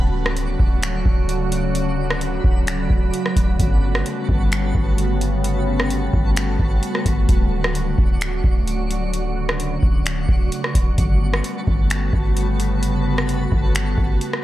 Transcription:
Already playing: 808-style bass D1, ambient pad C#3 D3 F#3 A3 F#4, synth texture F#4 D5 C#6
0.26 cross-stick
0.37 closed hi-hat
0.60 808-style bass D1, kick
0.83 finger snap, closed hi-hat
1.05 808-style bass D1, kick
1.29 closed hi-hat
1.52 closed hi-hat
1.75 synth texture B5, closed hi-hat
2.10 cross-stick
2.21 closed hi-hat
2.44 808-style bass D1, kick
2.67 finger snap, closed hi-hat
2.90 808-style bass D1, kick
3.14 closed hi-hat
3.26 cross-stick
3.36 808-style bass D1, kick, closed hi-hat
3.60 808-style bass G1, ambient pad C#3 G3 B3, synth texture B4 A5 C#6, kick, closed hi-hat
3.95 cross-stick
4.06 closed hi-hat
4.29 808-style bass G1, kick
4.52 finger snap, closed hi-hat
4.75 808-style bass G1, kick
4.98 closed hi-hat
5.21 closed hi-hat
5.44 closed hi-hat
5.80 cross-stick
5.90 closed hi-hat
6.13 808-style bass G1, kick
6.36 finger snap, closed hi-hat
6.59 808-style bass G1, kick
6.83 closed hi-hat
6.95 cross-stick
7.06 808-style bass G1, kick, closed hi-hat
7.29 808-style bass D1, ambient pad C#3 D3 F#3, synth texture F#4 D5, kick, closed hi-hat
7.64 cross-stick
7.75 closed hi-hat
7.98 808-style bass D1, kick
8.21 finger snap, closed hi-hat
8.44 808-style bass D1, kick
8.67 closed hi-hat
8.91 closed hi-hat
9.14 closed hi-hat
9.49 cross-stick
9.60 closed hi-hat
9.83 808-style bass D1, kick
10.06 finger snap, closed hi-hat
10.29 808-style bass D1, kick
10.52 closed hi-hat
10.64 cross-stick
10.75 808-style bass D1, kick, closed hi-hat
10.98 808-style bass G1, ambient pad C#3 G3 A3 B3 F#4, synth texture B4 A5, kick, closed hi-hat
11.34 cross-stick
11.44 closed hi-hat
11.67 808-style bass G1, kick
11.90 finger snap, closed hi-hat
12.13 808-style bass G1, kick
12.37 closed hi-hat
12.60 closed hi-hat
12.83 closed hi-hat
13.18 cross-stick
13.29 closed hi-hat
13.52 808-style bass G1, kick
13.75 finger snap, closed hi-hat
13.98 808-style bass G1, kick
14.21 closed hi-hat
14.33 cross-stick

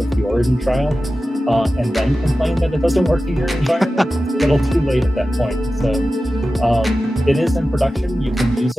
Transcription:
Already playing: sub bass B1, ambient pad A3 B3 D#4, synth texture A3, kalimba C#4
0.00 cabasa
0.12 kick, cabasa
0.30 sub bass B1, kalimba F#4, cajon slap
0.43 cabasa
0.61 sub bass F#1, cabasa
0.73 kalimba B3, cabasa
0.91 kalimba A4, cajon bass
1.04 sub bass A1, cajon slap, cabasa
1.22 kalimba C#4, cabasa
1.35 kalimba C#4, cabasa
1.52 cajon bass
1.65 sub bass D#2, kick, cabasa
1.83 kalimba F#4, cajon slap, cabasa
1.96 sub bass B1, clap, cabasa
2.14 cajon slap
2.26 kalimba B3, cajon bass, cabasa
2.45 kalimba A4, cajon slap, cabasa
2.57 kick, cabasa
2.75 sub bass B1, kalimba C#4, cajon slap
2.88 kalimba C#4, cabasa
3.06 sub bass F#1, kick, cabasa
3.19 cabasa
3.36 kalimba F#4, cajon bass
3.49 sub bass A1, clap, cabasa
3.68 cabasa
3.80 kalimba B3, cabasa
3.98 kalimba A4
4.10 sub bass D#2, cajon slap, cabasa
4.28 kalimba C#4, cabasa
4.41 sub bass B1, kalimba C#4, clap, cabasa
4.58 cajon bass, cajon slap
4.71 kick, cabasa
4.89 kalimba F#4, cabasa
5.02 kick, cabasa
5.20 sub bass B1, cajon slap
5.33 kalimba B3, cabasa
5.50 sub bass F#1, kalimba A4, cabasa
5.64 cabasa
5.80 kalimba C#4, cajon bass
5.93 sub bass A1, kalimba C#4, cajon slap, cabasa
6.12 cabasa
6.24 sub bass B1, cabasa
6.43 kalimba F#4, cajon bass
6.55 kick, cabasa
6.73 cajon slap, cabasa
6.86 kalimba A3, clap, cabasa
7.04 kalimba B3, cajon slap
7.16 sub bass D#2, cajon bass, cabasa
7.34 kalimba B3, cajon slap, cabasa
7.47 kalimba C#4, ambient pad G#5, kick, cabasa
7.65 sub bass B1, cajon slap
7.78 cabasa
7.95 sub bass F#1, kalimba F#4, kick, cabasa
8.09 cabasa
8.26 cajon bass
8.38 sub bass A1, kalimba B3, clap, cabasa
8.57 kalimba A4, cabasa

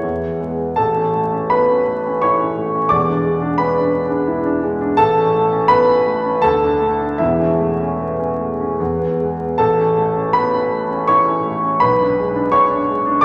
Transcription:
Already playing: grand piano E4 E5, clarinet C#5
0.03 grand piano E2
0.40 grand piano G#3 B3
0.76 grand piano A1 A4 A5
0.95 grand piano C#4
1.15 grand piano A3
1.33 grand piano C#4
1.50 grand piano B3 B4 B5
1.70 grand piano C#4
1.88 grand piano A3
2.07 grand piano C#4
2.22 grand piano E4 C#5 C#6
2.40 grand piano C#4
2.58 grand piano A3
2.75 grand piano C#4
2.89 grand piano E1 E2 D5 D6
3.08 grand piano D4
3.25 grand piano G#3
3.42 grand piano D4
3.58 grand piano C#4 B4 B5
3.76 grand piano D4
3.93 grand piano G#3
4.10 grand piano D4
4.27 grand piano E4
4.46 grand piano D4
4.64 grand piano G#3
4.81 grand piano D4
4.97 grand piano A1 A4 A5
5.18 grand piano C#4
5.35 grand piano A3
5.52 grand piano C#4
5.68 grand piano B3 B4 B5
5.89 grand piano C#4
6.07 grand piano A3
6.25 grand piano C#4
6.42 grand piano D2 A4 A5
6.64 grand piano D4
6.82 grand piano A3
7.01 grand piano D4
7.18 grand piano E1 E2 E4 E5
7.40 grand piano C#4
7.60 grand piano A3
7.80 grand piano C#4
8.00 grand piano B3
8.19 grand piano C#4
8.39 grand piano A3
8.60 grand piano C#4
8.80 grand piano E2
8.99 grand piano B3
9.20 grand piano G#3
9.40 grand piano B3
9.58 grand piano A1 A4 A5
9.79 grand piano C#4
9.98 grand piano A3
10.16 grand piano C#4
10.33 grand piano B3 B4 B5
10.53 grand piano C#4
10.72 grand piano A3
10.91 grand piano C#4
11.08 grand piano E4 C#5 C#6
11.28 grand piano C#4
11.45 grand piano A3
11.64 grand piano C#4
11.80 grand piano B1 B4 B5
12.01 grand piano D4
12.19 grand piano G#3
12.36 grand piano D4
12.52 grand piano C#4 C#5 C#6
12.71 grand piano D4
12.89 grand piano G#3
13.06 grand piano D4
13.21 grand piano D6

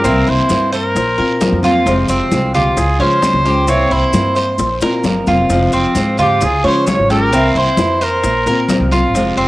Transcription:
Already playing: trumpet A#4
0.04 upright bass C2, nylon-string guitar C3 E3 A#3 C4 E4, cuban tres C4, high bongo, high conga, long guiro, maracas
0.27 upright bass C2, cuban tres E4, trumpet C5, high conga
0.49 upright bass G2, nylon-string guitar E3 A#3 C4 E4, high bongo, high conga, short guiro, maracas
0.72 trumpet A#4, cuban tres C5, high bongo, high conga, short guiro, maracas
0.95 upright bass A#1, muted nylon-string guitar stroke, high bongo, high conga, long guiro, maracas
1.18 upright bass A#2, nylon-string guitar A#3 C4 F4, cuban tres A#4, high bongo, high conga
1.41 nylon-string guitar F3 A#3 C4 F4, high bongo, low bongo, high conga, short guiro, maracas
1.52 upright bass F2
1.63 nylon-string guitar A#3 C4 F4, cuban tres F4, high bongo, high conga, short guiro, maracas
1.86 upright bass F1, nylon-string guitar C3 F3 G#3 C4 F4, high bongo, high conga, long guiro, maracas
2.08 upright bass F1, cuban tres C4, high bongo, high conga, maracas
2.31 upright bass C2, nylon-string guitar F3 G#3 C4 F4, high bongo, high conga, short guiro, maracas
2.54 cuban tres F4, trumpet G4, high conga, low conga, short guiro, maracas
2.77 upright bass C#2, trumpet G#4, muted nylon-string guitar stroke, high bongo, high conga, long guiro, maracas
2.99 upright bass C#3, nylon-string guitar F3 G#3 C#4 F4, cuban tres C#4, trumpet C5, high bongo, high conga
3.21 nylon-string guitar F3 G#3 C#4 F4, high bongo, low bongo, high conga, short guiro, maracas
3.33 upright bass C#2
3.45 nylon-string guitar F3 G#3 C#4 F4, cuban tres G4, high bongo, short guiro, maracas
3.67 upright bass C2, nylon-string guitar C3 E3 A#3 C4 E4, cuban tres C4, trumpet C#5, high bongo, high conga, long guiro, maracas
3.91 upright bass C2, cuban tres E4, trumpet C5, high conga
4.12 upright bass G2, nylon-string guitar E3 A#3 C4 E4, high bongo, high conga, short guiro, maracas
4.36 cuban tres C5, high bongo, high conga, short guiro, maracas
4.58 upright bass A#1, muted nylon-string guitar stroke, high bongo, high conga, long guiro, maracas
4.81 upright bass A#2, nylon-string guitar A#3 C4 F4, cuban tres A#4, high bongo, high conga, maracas
5.04 upright bass G1, nylon-string guitar F3 A#3 C4 F4, low bongo, high conga, short guiro, maracas
5.27 upright bass F1, nylon-string guitar C4 F4, cuban tres F4, low bongo, high conga, short guiro, maracas
5.31 nylon-string guitar A#3
5.50 upright bass F1, nylon-string guitar C3 F3 G#3 C4 F4, high bongo, high conga, long guiro, maracas
5.72 upright bass F1, cuban tres C4, high bongo, high conga, maracas
5.95 upright bass G#2, nylon-string guitar F3 G#3 C4 F4, high bongo, high conga, short guiro, maracas
6.17 cuban tres F4, high conga, low conga, short guiro, maracas
6.21 trumpet G4
6.41 upright bass C#2, trumpet G#4, muted nylon-string guitar stroke, high bongo, high conga, low conga, long guiro, maracas
6.64 upright bass C#3, nylon-string guitar F3 G#3 C#4 F4, trumpet C5, cuban tres C#5, high bongo, high conga
6.87 nylon-string guitar F3 G#3 C#4 F4, trumpet C#5, high bongo, low bongo, high conga, short guiro, maracas
6.98 upright bass G#1
7.09 nylon-string guitar F3 G#3 C#4 F4, cuban tres G4, trumpet A#4, high bongo, high conga, short guiro, maracas
7.32 upright bass C2, nylon-string guitar C3 E3 A#3 C4 E4, cuban tres C4, high bongo, high conga, long guiro, maracas
7.55 upright bass C2, cuban tres E4, trumpet C5, high conga
7.77 upright bass F2, nylon-string guitar E3 A#3 C4 E4, high bongo, high conga, short guiro, maracas
8.01 trumpet A#4, cuban tres C5, high bongo, high conga, short guiro, maracas
8.23 upright bass A#1, muted nylon-string guitar stroke, high bongo, high conga, long guiro, maracas
8.46 upright bass A#2, nylon-string guitar A#3 C4 F4, cuban tres A#4, high bongo, high conga, maracas
8.69 nylon-string guitar F3 A#3 C4 F4, high bongo, low bongo, high conga, short guiro, maracas
8.80 upright bass C2
8.91 nylon-string guitar A#3 C4 F4, cuban tres F4, high bongo, high conga, short guiro, maracas
9.14 upright bass F1, nylon-string guitar C3 F3 G#3 C4 F4, high bongo, high conga, long guiro, maracas
9.37 upright bass F1, cuban tres C4, high bongo, high conga

